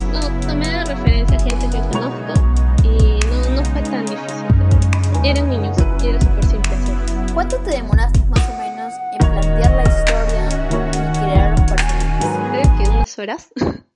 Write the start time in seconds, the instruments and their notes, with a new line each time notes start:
Already playing: 808-style bass F#1, analog synth pad C#3 F#3 B3 E4, grand piano F#3 C#4 E4 B4
0.00 closed hi-hat
0.22 closed hi-hat
0.42 closed hi-hat
0.64 closed hi-hat
0.86 closed hi-hat
1.07 808-style bass F#1, kick
1.28 grand piano G#4 E5, kick, closed hi-hat
1.39 closed hi-hat
1.50 grand piano B4 G#5, finger snap, closed hi-hat
1.61 closed hi-hat
1.71 grand piano A#4 F#5, closed hi-hat
1.91 grand piano B2 G#3 D#4 C#5, analog synth pad C#3 G#3 D#4, closed hi-hat
2.35 808-style bass B1, kick, closed hi-hat
2.57 closed hi-hat
2.78 808-style bass B1, kick, closed hi-hat
2.99 kick, closed hi-hat
3.21 finger snap, closed hi-hat
3.43 closed hi-hat
3.65 analog synth pad C#4, closed hi-hat
3.85 closed hi-hat
4.07 closed hi-hat
4.29 closed hi-hat
4.50 808-style bass F#2, kick
4.71 kick, closed hi-hat
4.82 closed hi-hat
4.93 grand piano D#5 B5, finger snap, closed hi-hat
5.04 closed hi-hat
5.14 808-style bass D#2, grand piano B4 G#5, closed hi-hat
5.36 closed hi-hat
5.46 808-style bass F#2
5.57 grand piano A#4 F#5
5.77 808-style bass F#1, grand piano F#3 C#4 E4 B4, analog synth pad F#3 B3 E4, kick, closed hi-hat
5.99 closed hi-hat
6.21 808-style bass F#1, kick, closed hi-hat
6.42 kick, closed hi-hat
6.64 finger snap, closed hi-hat
6.86 closed hi-hat
7.08 closed hi-hat
7.28 closed hi-hat
7.50 closed hi-hat
7.72 closed hi-hat
7.93 808-style bass F#1, kick
8.14 kick, closed hi-hat
8.36 soft synth lead F#5, kick, snare
9.20 808-style bass D#1, grand piano D#3 A#3 F#4 C#5, analog synth pad D#3 C#4 F#4, soft synth lead D#5, kick, closed hi-hat
9.42 closed hi-hat
9.64 808-style bass D#1, soft synth lead D#5, kick, closed hi-hat
9.85 kick, cross-stick, closed hi-hat
10.07 clap, closed hi-hat
10.29 closed hi-hat
10.50 808-style bass C#1, soft synth lead E5, closed hi-hat
10.70 grand piano D#3 A#3 F#4 C#5, closed hi-hat
10.93 soft synth lead F#5, closed hi-hat
11.14 closed hi-hat
11.34 808-style bass D#1, grand piano D#3 A#3 F#4 C#5, kick
11.57 kick, closed hi-hat
11.68 closed hi-hat
11.78 soft synth lead G#5, clap, closed hi-hat
11.89 closed hi-hat
12.00 closed hi-hat
12.20 grand piano G#2 F#3 A#4 B4, analog synth pad F#3 B3 G#4, closed hi-hat
12.64 808-style bass G#1, soft synth lead G#5, kick, closed hi-hat
12.85 closed hi-hat